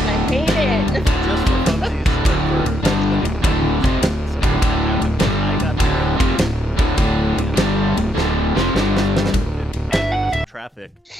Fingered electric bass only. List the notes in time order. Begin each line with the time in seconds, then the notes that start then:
Already playing: D1
0.27 D1
0.47 G1
0.86 D1
1.07 D1
1.46 F1
1.66 D1
2.06 D1
2.25 D1
2.64 D1
2.83 G1
3.23 D1
3.44 D1
3.84 F1
4.01 D1
4.42 D1
4.62 D1
5.01 D1
5.21 G1
5.61 D1
5.80 D1
6.20 F1
6.38 D1
6.79 D1
6.97 D1
7.37 D1
7.57 G1
7.97 D1
8.16 D1
8.56 F1
8.74 G1
9.33 D1
9.74 D1
9.93 G1
10.33 D1